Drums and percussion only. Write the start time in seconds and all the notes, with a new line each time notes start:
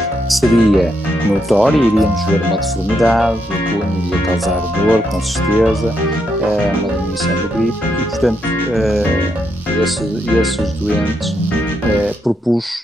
0.12 bombo rim, cowbell, long guiro
0.42 bombo low, bombo rim, cowbell, high conga, low timbale, short guiro
0.58 bombo rim, short guiro
0.74 bombo low, bombo rim, cowbell, long guiro
1.04 bombo rim, cowbell, high conga, short guiro
1.19 bombo rim, high conga, short guiro
1.35 bombo rim, cowbell, long guiro
1.66 bombo low, bombo rim, cowbell, high conga, low conga, short guiro
1.82 bombo rim, short guiro
1.97 bombo low, bombo rim, cowbell, long guiro
2.27 bombo rim, cowbell, high conga, short guiro
2.43 bombo rim, high conga, short guiro
2.58 bombo rim, cowbell, long guiro
2.89 bombo low, bombo rim, cowbell, high conga, short guiro
3.04 bombo rim, short guiro
3.20 bombo low, bombo rim, cowbell, long guiro
3.35 low conga
3.50 bombo rim, cowbell, high conga, short guiro
3.66 bombo rim, high conga, short guiro
3.81 bombo rim, cowbell, long guiro
4.12 bombo low, bombo rim, cowbell, high conga, low conga, short guiro
4.27 bombo rim, short guiro
4.42 bombo low, bombo rim, cowbell, long guiro
4.73 bombo rim, cowbell, high conga, short guiro
4.89 bombo rim, short guiro
5.04 bombo rim, cowbell, long guiro
5.35 bombo low, bombo rim, cowbell, high conga, short guiro
5.51 bombo rim, short guiro
5.66 bombo low, bombo rim, cowbell, long guiro
5.81 low conga
5.96 bombo rim, cowbell, high conga, short guiro
6.12 bombo rim, high conga, short guiro
6.28 bombo rim, cowbell, long guiro
6.43 high timbale
6.58 bombo low, bombo rim, cowbell, high conga, low conga, short guiro
6.74 bombo rim, low timbale, short guiro
6.89 bombo low, cowbell, high conga, long guiro
7.20 bombo rim, high conga, short guiro
7.36 short guiro
7.51 cowbell, high conga, low conga, long guiro
7.82 bombo low, bombo rim, high conga, low timbale, short guiro
7.97 short guiro
8.12 bombo low, cowbell, long guiro
8.43 bombo rim, high conga, short guiro
8.59 short guiro
8.74 cowbell, high conga, low conga, long guiro
8.90 bombo rim
9.05 bombo low, bombo rim, high conga, low conga, low timbale, short guiro
9.20 short guiro
9.35 bombo low, cowbell, long guiro
9.66 bombo rim, high conga, short guiro
9.82 short guiro
9.97 cowbell, high conga, low conga, long guiro
10.28 bombo low, bombo rim, high conga, short guiro
10.44 short guiro
10.59 bombo low, cowbell, high conga, low conga, long guiro
10.90 bombo rim, high conga, short guiro
11.05 short guiro
11.21 cowbell, high conga, long guiro
11.36 high conga
11.51 bombo low, bombo rim, low conga, low timbale, short guiro
11.67 low conga, short guiro
11.82 bombo low, low conga, low timbale, long guiro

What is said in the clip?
que seria notória, iríamos ver uma deformidade, o punho iria causar dor, com certeza, uh, uma diminuição do grip, e portanto, uh, esse, esses doentes propus